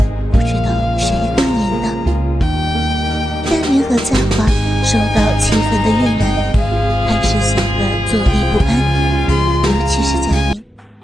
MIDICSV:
0, 0, Header, 1, 8, 480
1, 0, Start_track
1, 0, Key_signature, -4, "major"
1, 0, Tempo, 688073
1, 239, Time_signature, 6, 3, 24, 8
1, 7345, End_track
2, 0, Start_track
2, 0, Title_t, "Violin"
2, 0, Program_c, 0, 40
2, 236, Note_on_c, 0, 77, 88
2, 959, Note_on_c, 0, 82, 96
2, 969, Note_off_c, 0, 77, 0
2, 1441, Note_off_c, 0, 82, 0
2, 1678, Note_on_c, 0, 79, 126
2, 2613, Note_off_c, 0, 79, 0
2, 3122, Note_on_c, 0, 80, 106
2, 3815, Note_off_c, 0, 80, 0
2, 3858, Note_on_c, 0, 82, 91
2, 4186, Note_off_c, 0, 82, 0
2, 4225, Note_on_c, 0, 80, 82
2, 4274, Note_off_c, 0, 80, 0
2, 4339, Note_on_c, 0, 79, 94
2, 4556, Note_off_c, 0, 79, 0
2, 4585, Note_on_c, 0, 77, 92
2, 5267, Note_off_c, 0, 77, 0
2, 5768, Note_on_c, 0, 79, 95
2, 6007, Note_on_c, 0, 80, 107
2, 6017, Note_off_c, 0, 79, 0
2, 6484, Note_off_c, 0, 80, 0
2, 6490, Note_on_c, 0, 84, 108
2, 6737, Note_on_c, 0, 82, 96
2, 6747, Note_off_c, 0, 84, 0
2, 7208, Note_off_c, 0, 82, 0
2, 7214, Note_on_c, 0, 80, 93
2, 7345, Note_off_c, 0, 80, 0
2, 7345, End_track
3, 0, Start_track
3, 0, Title_t, "Felt piano"
3, 0, Program_c, 1, 0
3, 0, Control_c, 1, 64, 127
3, 0, Note_on_c, 1, 56, 58
3, 0, Note_on_c, 1, 63, 48
3, 0, Note_on_c, 1, 72, 54
3, 0, Note_on_c, 1, 75, 51
3, 210, Note_off_c, 1, 56, 0
3, 220, Note_off_c, 1, 72, 0
3, 230, Note_off_c, 1, 75, 0
3, 241, Note_on_c, 1, 58, 60
3, 246, Control_c, 1, 64, 0
3, 248, Note_off_c, 1, 63, 0
3, 352, Control_c, 1, 64, 127
3, 482, Note_on_c, 1, 65, 52
3, 712, Note_on_c, 1, 73, 50
3, 952, Note_off_c, 1, 65, 0
3, 963, Note_on_c, 1, 65, 56
3, 1187, Note_off_c, 1, 58, 0
3, 1198, Note_on_c, 1, 58, 55
3, 1432, Note_off_c, 1, 65, 0
3, 1443, Note_on_c, 1, 65, 53
3, 1650, Note_off_c, 1, 73, 0
3, 1666, Note_off_c, 1, 58, 0
3, 1675, Note_off_c, 1, 65, 0
3, 1679, Note_on_c, 1, 51, 67
3, 1691, Control_c, 1, 64, 0
3, 1804, Control_c, 1, 64, 127
3, 1918, Note_on_c, 1, 58, 51
3, 2162, Note_on_c, 1, 63, 50
3, 2401, Note_on_c, 1, 67, 54
3, 2645, Note_on_c, 1, 70, 57
3, 2854, Note_off_c, 1, 58, 0
3, 2878, Note_off_c, 1, 67, 0
3, 2889, Note_on_c, 1, 67, 51
3, 3095, Note_off_c, 1, 51, 0
3, 3096, Note_off_c, 1, 63, 0
3, 3111, Note_off_c, 1, 70, 0
3, 3119, Note_off_c, 1, 67, 0
3, 3122, Note_on_c, 1, 56, 60
3, 3131, Control_c, 1, 64, 0
3, 3241, Note_on_c, 1, 63, 50
3, 3243, Control_c, 1, 64, 127
3, 3365, Note_on_c, 1, 72, 57
3, 3483, Note_on_c, 1, 75, 56
3, 3587, Note_off_c, 1, 63, 0
3, 3598, Note_on_c, 1, 63, 54
3, 3702, Note_off_c, 1, 75, 0
3, 3712, Note_on_c, 1, 75, 55
3, 3819, Note_off_c, 1, 63, 0
3, 3829, Note_on_c, 1, 63, 66
3, 3938, Note_off_c, 1, 75, 0
3, 3949, Note_on_c, 1, 75, 50
3, 4064, Note_off_c, 1, 72, 0
3, 4075, Note_on_c, 1, 72, 54
3, 4190, Note_off_c, 1, 75, 0
3, 4201, Note_on_c, 1, 75, 55
3, 4311, Note_off_c, 1, 63, 0
3, 4322, Note_on_c, 1, 63, 55
3, 4432, Note_off_c, 1, 75, 0
3, 4442, Note_on_c, 1, 75, 57
3, 4536, Note_off_c, 1, 56, 0
3, 4545, Note_off_c, 1, 72, 0
3, 4556, Note_off_c, 1, 63, 0
3, 4557, Note_on_c, 1, 56, 63
3, 4560, Note_off_c, 1, 75, 0
3, 4572, Control_c, 1, 64, 0
3, 4681, Control_c, 1, 64, 127
3, 4684, Note_on_c, 1, 65, 52
3, 4803, Note_on_c, 1, 68, 58
3, 4922, Note_on_c, 1, 72, 50
3, 5037, Note_off_c, 1, 65, 0
3, 5047, Note_on_c, 1, 65, 49
3, 5158, Note_off_c, 1, 72, 0
3, 5169, Note_on_c, 1, 72, 56
3, 5269, Note_off_c, 1, 65, 0
3, 5280, Note_on_c, 1, 65, 71
3, 5396, Note_off_c, 1, 72, 0
3, 5406, Note_on_c, 1, 72, 53
3, 5516, Note_off_c, 1, 68, 0
3, 5526, Note_on_c, 1, 68, 55
3, 5636, Note_off_c, 1, 72, 0
3, 5646, Note_on_c, 1, 72, 58
3, 5752, Note_off_c, 1, 65, 0
3, 5762, Note_on_c, 1, 65, 54
3, 5868, Note_off_c, 1, 72, 0
3, 5878, Note_on_c, 1, 72, 59
3, 5972, Note_off_c, 1, 56, 0
3, 5990, Note_off_c, 1, 68, 0
3, 5995, Note_off_c, 1, 65, 0
3, 5997, Note_off_c, 1, 72, 0
3, 6000, Note_on_c, 1, 49, 67
3, 6011, Control_c, 1, 64, 0
3, 6122, Note_on_c, 1, 56, 54
3, 6129, Control_c, 1, 64, 127
3, 6244, Note_on_c, 1, 61, 57
3, 6362, Note_on_c, 1, 65, 55
3, 6471, Note_off_c, 1, 56, 0
3, 6482, Note_on_c, 1, 56, 50
3, 6594, Note_off_c, 1, 65, 0
3, 6604, Note_on_c, 1, 65, 54
3, 6707, Note_off_c, 1, 56, 0
3, 6717, Note_on_c, 1, 56, 75
3, 6837, Note_on_c, 1, 77, 51
3, 6945, Note_off_c, 1, 61, 0
3, 6956, Note_on_c, 1, 61, 58
3, 7063, Note_off_c, 1, 65, 0
3, 7074, Note_on_c, 1, 65, 60
3, 7199, Note_off_c, 1, 56, 0
3, 7209, Note_on_c, 1, 56, 54
3, 7309, Note_off_c, 1, 65, 0
3, 7320, Note_on_c, 1, 65, 59
3, 7345, Note_off_c, 1, 49, 0
3, 7345, Note_off_c, 1, 56, 0
3, 7345, Note_off_c, 1, 61, 0
3, 7345, Note_off_c, 1, 65, 0
3, 7345, Note_off_c, 1, 77, 0
3, 7345, End_track
4, 0, Start_track
4, 0, Title_t, "French horn section"
4, 0, Program_c, 2, 60
4, 3126, Note_on_c, 2, 63, 100
4, 4538, Note_off_c, 2, 63, 0
4, 4563, Note_on_c, 2, 68, 123
4, 6003, Note_off_c, 2, 68, 0
4, 6010, Note_on_c, 2, 65, 104
4, 7256, Note_off_c, 2, 65, 0
4, 7345, End_track
5, 0, Start_track
5, 0, Title_t, "Clean electric guitar"
5, 0, Program_c, 3, 27
5, 0, Note_on_c, 3, 63, 53
5, 0, Note_on_c, 3, 68, 47
5, 6, Note_on_c, 3, 60, 45
5, 13, Note_on_c, 3, 56, 46
5, 226, Note_on_c, 3, 46, 67
5, 229, Note_off_c, 3, 56, 0
5, 233, Note_off_c, 3, 68, 0
5, 233, Note_on_c, 3, 53, 65
5, 234, Note_off_c, 3, 60, 0
5, 237, Note_off_c, 3, 63, 0
5, 237, Note_on_c, 3, 56, 71
5, 240, Note_on_c, 3, 61, 74
5, 243, Note_on_c, 3, 68, 77
5, 463, Note_off_c, 3, 68, 0
5, 471, Note_on_c, 3, 68, 45
5, 473, Note_off_c, 3, 46, 0
5, 473, Note_off_c, 3, 61, 0
5, 477, Note_off_c, 3, 53, 0
5, 478, Note_off_c, 3, 56, 0
5, 482, Note_on_c, 3, 61, 39
5, 494, Note_on_c, 3, 56, 38
5, 711, Note_on_c, 3, 53, 56
5, 712, Note_off_c, 3, 56, 0
5, 716, Note_off_c, 3, 68, 0
5, 717, Note_off_c, 3, 61, 0
5, 720, Note_on_c, 3, 56, 62
5, 726, Note_on_c, 3, 61, 63
5, 733, Note_on_c, 3, 68, 66
5, 947, Note_off_c, 3, 68, 0
5, 953, Note_off_c, 3, 61, 0
5, 955, Note_on_c, 3, 68, 62
5, 956, Note_off_c, 3, 53, 0
5, 956, Note_off_c, 3, 56, 0
5, 961, Note_on_c, 3, 61, 62
5, 964, Note_on_c, 3, 56, 53
5, 966, Note_on_c, 3, 53, 63
5, 973, Note_on_c, 3, 46, 53
5, 1185, Note_off_c, 3, 53, 0
5, 1194, Note_off_c, 3, 56, 0
5, 1194, Note_on_c, 3, 53, 61
5, 1198, Note_off_c, 3, 68, 0
5, 1201, Note_off_c, 3, 61, 0
5, 1203, Note_on_c, 3, 56, 56
5, 1207, Note_off_c, 3, 46, 0
5, 1209, Note_on_c, 3, 61, 69
5, 1216, Note_on_c, 3, 68, 63
5, 1422, Note_off_c, 3, 68, 0
5, 1430, Note_on_c, 3, 68, 53
5, 1435, Note_off_c, 3, 61, 0
5, 1438, Note_off_c, 3, 53, 0
5, 1442, Note_off_c, 3, 56, 0
5, 1444, Note_on_c, 3, 61, 49
5, 1453, Note_on_c, 3, 56, 43
5, 1676, Note_off_c, 3, 68, 0
5, 1677, Note_on_c, 3, 51, 68
5, 1680, Note_off_c, 3, 56, 0
5, 1682, Note_on_c, 3, 58, 67
5, 1683, Note_off_c, 3, 61, 0
5, 1689, Note_on_c, 3, 63, 76
5, 1695, Note_on_c, 3, 67, 81
5, 1909, Note_off_c, 3, 67, 0
5, 1918, Note_on_c, 3, 67, 45
5, 1920, Note_off_c, 3, 51, 0
5, 1923, Note_off_c, 3, 58, 0
5, 1923, Note_off_c, 3, 63, 0
5, 1931, Note_on_c, 3, 63, 42
5, 1941, Note_on_c, 3, 58, 42
5, 2156, Note_on_c, 3, 51, 58
5, 2157, Note_off_c, 3, 58, 0
5, 2160, Note_off_c, 3, 67, 0
5, 2164, Note_off_c, 3, 63, 0
5, 2166, Note_on_c, 3, 58, 71
5, 2172, Note_on_c, 3, 63, 66
5, 2181, Note_on_c, 3, 67, 69
5, 2388, Note_off_c, 3, 67, 0
5, 2394, Note_off_c, 3, 63, 0
5, 2396, Note_on_c, 3, 67, 71
5, 2400, Note_off_c, 3, 51, 0
5, 2400, Note_off_c, 3, 58, 0
5, 2402, Note_on_c, 3, 63, 64
5, 2408, Note_on_c, 3, 58, 65
5, 2412, Note_on_c, 3, 51, 60
5, 2629, Note_off_c, 3, 51, 0
5, 2638, Note_off_c, 3, 58, 0
5, 2638, Note_on_c, 3, 51, 71
5, 2640, Note_off_c, 3, 67, 0
5, 2643, Note_off_c, 3, 63, 0
5, 2647, Note_on_c, 3, 58, 77
5, 2654, Note_on_c, 3, 63, 68
5, 2660, Note_on_c, 3, 67, 79
5, 2864, Note_off_c, 3, 67, 0
5, 2873, Note_on_c, 3, 67, 50
5, 2877, Note_off_c, 3, 63, 0
5, 2881, Note_off_c, 3, 51, 0
5, 2885, Note_off_c, 3, 58, 0
5, 2885, Note_on_c, 3, 63, 53
5, 2893, Note_on_c, 3, 58, 50
5, 3115, Note_on_c, 3, 44, 81
5, 3119, Note_off_c, 3, 67, 0
5, 3119, Note_on_c, 3, 51, 71
5, 3122, Note_off_c, 3, 63, 0
5, 3123, Note_off_c, 3, 58, 0
5, 3124, Note_on_c, 3, 56, 72
5, 3126, Note_on_c, 3, 60, 68
5, 3130, Note_on_c, 3, 63, 73
5, 3133, Note_on_c, 3, 68, 81
5, 3594, Note_off_c, 3, 56, 0
5, 3597, Note_on_c, 3, 56, 53
5, 3600, Note_off_c, 3, 44, 0
5, 3602, Note_off_c, 3, 51, 0
5, 3603, Note_off_c, 3, 60, 0
5, 3603, Note_off_c, 3, 63, 0
5, 3606, Note_on_c, 3, 60, 63
5, 3611, Note_on_c, 3, 63, 66
5, 3617, Note_off_c, 3, 68, 0
5, 3619, Note_on_c, 3, 68, 63
5, 3829, Note_off_c, 3, 68, 0
5, 3834, Note_off_c, 3, 63, 0
5, 3835, Note_off_c, 3, 60, 0
5, 3838, Note_on_c, 3, 68, 69
5, 3839, Note_off_c, 3, 56, 0
5, 3842, Note_on_c, 3, 63, 60
5, 3844, Note_on_c, 3, 60, 71
5, 3847, Note_on_c, 3, 56, 64
5, 3852, Note_on_c, 3, 51, 55
5, 3854, Note_on_c, 3, 44, 56
5, 4312, Note_off_c, 3, 68, 0
5, 4315, Note_off_c, 3, 63, 0
5, 4315, Note_on_c, 3, 68, 48
5, 4324, Note_on_c, 3, 63, 45
5, 4329, Note_off_c, 3, 44, 0
5, 4329, Note_off_c, 3, 51, 0
5, 4329, Note_off_c, 3, 60, 0
5, 4332, Note_on_c, 3, 60, 48
5, 4335, Note_off_c, 3, 56, 0
5, 4337, Note_on_c, 3, 56, 43
5, 4553, Note_off_c, 3, 56, 0
5, 4560, Note_off_c, 3, 68, 0
5, 4561, Note_off_c, 3, 60, 0
5, 4561, Note_on_c, 3, 56, 68
5, 4564, Note_off_c, 3, 63, 0
5, 4569, Note_on_c, 3, 60, 87
5, 4572, Note_on_c, 3, 65, 76
5, 4578, Note_on_c, 3, 68, 84
5, 5035, Note_off_c, 3, 56, 0
5, 5037, Note_off_c, 3, 60, 0
5, 5038, Note_on_c, 3, 56, 68
5, 5046, Note_on_c, 3, 60, 66
5, 5050, Note_off_c, 3, 65, 0
5, 5053, Note_on_c, 3, 65, 61
5, 5058, Note_off_c, 3, 68, 0
5, 5060, Note_on_c, 3, 68, 67
5, 5269, Note_off_c, 3, 68, 0
5, 5275, Note_off_c, 3, 65, 0
5, 5278, Note_on_c, 3, 68, 70
5, 5279, Note_off_c, 3, 60, 0
5, 5281, Note_off_c, 3, 56, 0
5, 5283, Note_on_c, 3, 65, 69
5, 5287, Note_on_c, 3, 60, 66
5, 5293, Note_on_c, 3, 56, 63
5, 5752, Note_off_c, 3, 68, 0
5, 5755, Note_on_c, 3, 68, 53
5, 5765, Note_off_c, 3, 60, 0
5, 5766, Note_off_c, 3, 65, 0
5, 5769, Note_on_c, 3, 65, 46
5, 5780, Note_on_c, 3, 60, 44
5, 5997, Note_on_c, 3, 49, 73
5, 5999, Note_off_c, 3, 56, 0
5, 5999, Note_off_c, 3, 68, 0
5, 6000, Note_off_c, 3, 65, 0
5, 6001, Note_on_c, 3, 53, 74
5, 6004, Note_off_c, 3, 60, 0
5, 6006, Note_on_c, 3, 56, 86
5, 6009, Note_on_c, 3, 65, 71
5, 6014, Note_on_c, 3, 68, 93
5, 6465, Note_off_c, 3, 53, 0
5, 6473, Note_on_c, 3, 53, 59
5, 6477, Note_off_c, 3, 56, 0
5, 6479, Note_off_c, 3, 49, 0
5, 6479, Note_off_c, 3, 65, 0
5, 6480, Note_on_c, 3, 56, 59
5, 6487, Note_on_c, 3, 65, 68
5, 6493, Note_off_c, 3, 68, 0
5, 6495, Note_on_c, 3, 68, 61
5, 6712, Note_off_c, 3, 68, 0
5, 6717, Note_off_c, 3, 53, 0
5, 6717, Note_off_c, 3, 65, 0
5, 6719, Note_off_c, 3, 56, 0
5, 6721, Note_on_c, 3, 68, 72
5, 6725, Note_on_c, 3, 65, 59
5, 6727, Note_on_c, 3, 56, 66
5, 6732, Note_on_c, 3, 53, 60
5, 6735, Note_on_c, 3, 49, 55
5, 7185, Note_off_c, 3, 68, 0
5, 7193, Note_on_c, 3, 68, 50
5, 7196, Note_off_c, 3, 65, 0
5, 7204, Note_off_c, 3, 56, 0
5, 7204, Note_on_c, 3, 65, 48
5, 7206, Note_off_c, 3, 53, 0
5, 7208, Note_off_c, 3, 49, 0
5, 7216, Note_on_c, 3, 56, 40
5, 7345, Note_off_c, 3, 56, 0
5, 7345, Note_off_c, 3, 65, 0
5, 7345, Note_off_c, 3, 68, 0
5, 7345, End_track
6, 0, Start_track
6, 0, Title_t, "String section"
6, 0, Program_c, 4, 48
6, 0, Note_on_c, 4, 48, 64
6, 0, Note_on_c, 4, 51, 57
6, 0, Note_on_c, 4, 56, 62
6, 0, Note_on_c, 4, 63, 61
6, 0, Note_on_c, 4, 68, 69
6, 224, Note_off_c, 4, 63, 0
6, 224, Note_off_c, 4, 68, 0
6, 226, Note_off_c, 4, 48, 0
6, 226, Note_off_c, 4, 51, 0
6, 228, Note_off_c, 4, 56, 0
6, 242, Note_on_c, 4, 58, 68
6, 245, Note_on_c, 4, 49, 63
6, 246, Note_on_c, 4, 53, 60
6, 247, Note_on_c, 4, 56, 64
6, 251, Note_on_c, 4, 65, 77
6, 1669, Note_off_c, 4, 58, 0
6, 1671, Note_off_c, 4, 49, 0
6, 1671, Note_off_c, 4, 53, 0
6, 1672, Note_off_c, 4, 56, 0
6, 1674, Note_off_c, 4, 65, 0
6, 1675, Note_on_c, 4, 51, 59
6, 1676, Note_on_c, 4, 46, 66
6, 1676, Note_on_c, 4, 63, 59
6, 1677, Note_on_c, 4, 67, 66
6, 1680, Note_on_c, 4, 55, 60
6, 3106, Note_off_c, 4, 51, 0
6, 3107, Note_off_c, 4, 46, 0
6, 3107, Note_off_c, 4, 63, 0
6, 3107, Note_off_c, 4, 67, 0
6, 3109, Note_off_c, 4, 55, 0
6, 3126, Note_on_c, 4, 51, 57
6, 3126, Note_on_c, 4, 56, 64
6, 3130, Note_on_c, 4, 48, 75
6, 3130, Note_on_c, 4, 63, 63
6, 3131, Note_on_c, 4, 68, 80
6, 4551, Note_off_c, 4, 51, 0
6, 4553, Note_off_c, 4, 63, 0
6, 4554, Note_off_c, 4, 68, 0
6, 4571, Note_on_c, 4, 65, 63
6, 4573, Note_on_c, 4, 53, 71
6, 4574, Note_on_c, 4, 68, 75
6, 5978, Note_off_c, 4, 48, 0
6, 6013, Note_on_c, 4, 49, 70
6, 7345, Note_off_c, 4, 49, 0
6, 7345, Note_off_c, 4, 53, 0
6, 7345, Note_off_c, 4, 56, 0
6, 7345, Note_off_c, 4, 65, 0
6, 7345, Note_off_c, 4, 68, 0
6, 7345, End_track
7, 0, Start_track
7, 0, Title_t, "Fretless electric bass"
7, 0, Program_c, 5, 35
7, 0, Note_on_c, 5, 32, 78
7, 224, Note_off_c, 5, 32, 0
7, 238, Note_on_c, 5, 34, 97
7, 1413, Note_off_c, 5, 34, 0
7, 1436, Note_on_c, 5, 37, 82
7, 1665, Note_off_c, 5, 37, 0
7, 1682, Note_on_c, 5, 39, 96
7, 2856, Note_off_c, 5, 39, 0
7, 2880, Note_on_c, 5, 31, 81
7, 3108, Note_off_c, 5, 31, 0
7, 3121, Note_on_c, 5, 32, 100
7, 3575, Note_off_c, 5, 32, 0
7, 3607, Note_on_c, 5, 32, 93
7, 4298, Note_off_c, 5, 32, 0
7, 4327, Note_on_c, 5, 31, 83
7, 4551, Note_off_c, 5, 31, 0
7, 4564, Note_on_c, 5, 32, 99
7, 5016, Note_off_c, 5, 32, 0
7, 5048, Note_on_c, 5, 32, 102
7, 5738, Note_off_c, 5, 32, 0
7, 5765, Note_on_c, 5, 36, 87
7, 5990, Note_off_c, 5, 36, 0
7, 6001, Note_on_c, 5, 37, 104
7, 6453, Note_off_c, 5, 37, 0
7, 6474, Note_on_c, 5, 37, 107
7, 7169, Note_off_c, 5, 37, 0
7, 7192, Note_on_c, 5, 37, 89
7, 7345, Note_off_c, 5, 37, 0
7, 7345, End_track
8, 0, Start_track
8, 0, Title_t, "Drums"
8, 236, Note_on_c, 9, 36, 102
8, 237, Note_on_c, 9, 42, 71
8, 305, Note_off_c, 9, 36, 0
8, 307, Note_off_c, 9, 42, 0
8, 482, Note_on_c, 9, 42, 41
8, 552, Note_off_c, 9, 42, 0
8, 713, Note_on_c, 9, 42, 72
8, 782, Note_off_c, 9, 42, 0
8, 955, Note_on_c, 9, 42, 70
8, 961, Note_on_c, 9, 38, 93
8, 1024, Note_off_c, 9, 42, 0
8, 1031, Note_off_c, 9, 38, 0
8, 1203, Note_on_c, 9, 42, 45
8, 1273, Note_off_c, 9, 42, 0
8, 1442, Note_on_c, 9, 42, 74
8, 1511, Note_off_c, 9, 42, 0
8, 1681, Note_on_c, 9, 36, 100
8, 1683, Note_on_c, 9, 42, 79
8, 1750, Note_off_c, 9, 36, 0
8, 1753, Note_off_c, 9, 42, 0
8, 1927, Note_on_c, 9, 42, 42
8, 1997, Note_off_c, 9, 42, 0
8, 2162, Note_on_c, 9, 42, 80
8, 2231, Note_off_c, 9, 42, 0
8, 2410, Note_on_c, 9, 38, 47
8, 2480, Note_off_c, 9, 38, 0
8, 2529, Note_on_c, 9, 38, 53
8, 2599, Note_off_c, 9, 38, 0
8, 2771, Note_on_c, 9, 38, 71
8, 2841, Note_off_c, 9, 38, 0
8, 2890, Note_on_c, 9, 38, 88
8, 2959, Note_off_c, 9, 38, 0
8, 3006, Note_on_c, 9, 38, 89
8, 3076, Note_off_c, 9, 38, 0
8, 3121, Note_on_c, 9, 36, 102
8, 3122, Note_on_c, 9, 49, 94
8, 3191, Note_off_c, 9, 36, 0
8, 3192, Note_off_c, 9, 49, 0
8, 3364, Note_on_c, 9, 51, 36
8, 3433, Note_off_c, 9, 51, 0
8, 3600, Note_on_c, 9, 51, 66
8, 3611, Note_on_c, 9, 38, 33
8, 3670, Note_off_c, 9, 51, 0
8, 3681, Note_off_c, 9, 38, 0
8, 3844, Note_on_c, 9, 51, 60
8, 3850, Note_on_c, 9, 38, 101
8, 3913, Note_off_c, 9, 51, 0
8, 3920, Note_off_c, 9, 38, 0
8, 4085, Note_on_c, 9, 51, 41
8, 4155, Note_off_c, 9, 51, 0
8, 4327, Note_on_c, 9, 51, 60
8, 4397, Note_off_c, 9, 51, 0
8, 4560, Note_on_c, 9, 51, 65
8, 4564, Note_on_c, 9, 36, 114
8, 4630, Note_off_c, 9, 51, 0
8, 4634, Note_off_c, 9, 36, 0
8, 4811, Note_on_c, 9, 51, 38
8, 4881, Note_off_c, 9, 51, 0
8, 5041, Note_on_c, 9, 51, 69
8, 5052, Note_on_c, 9, 38, 35
8, 5111, Note_off_c, 9, 51, 0
8, 5122, Note_off_c, 9, 38, 0
8, 5279, Note_on_c, 9, 51, 60
8, 5285, Note_on_c, 9, 38, 90
8, 5349, Note_off_c, 9, 51, 0
8, 5355, Note_off_c, 9, 38, 0
8, 5525, Note_on_c, 9, 51, 43
8, 5594, Note_off_c, 9, 51, 0
8, 5757, Note_on_c, 9, 51, 64
8, 5763, Note_on_c, 9, 36, 87
8, 5827, Note_off_c, 9, 51, 0
8, 5833, Note_off_c, 9, 36, 0
8, 5997, Note_on_c, 9, 51, 67
8, 6001, Note_on_c, 9, 36, 101
8, 6067, Note_off_c, 9, 51, 0
8, 6071, Note_off_c, 9, 36, 0
8, 6241, Note_on_c, 9, 51, 41
8, 6311, Note_off_c, 9, 51, 0
8, 6477, Note_on_c, 9, 51, 67
8, 6547, Note_off_c, 9, 51, 0
8, 6717, Note_on_c, 9, 51, 56
8, 6723, Note_on_c, 9, 38, 90
8, 6787, Note_off_c, 9, 51, 0
8, 6793, Note_off_c, 9, 38, 0
8, 6962, Note_on_c, 9, 51, 40
8, 7032, Note_off_c, 9, 51, 0
8, 7201, Note_on_c, 9, 51, 64
8, 7270, Note_off_c, 9, 51, 0
8, 7345, End_track
0, 0, End_of_file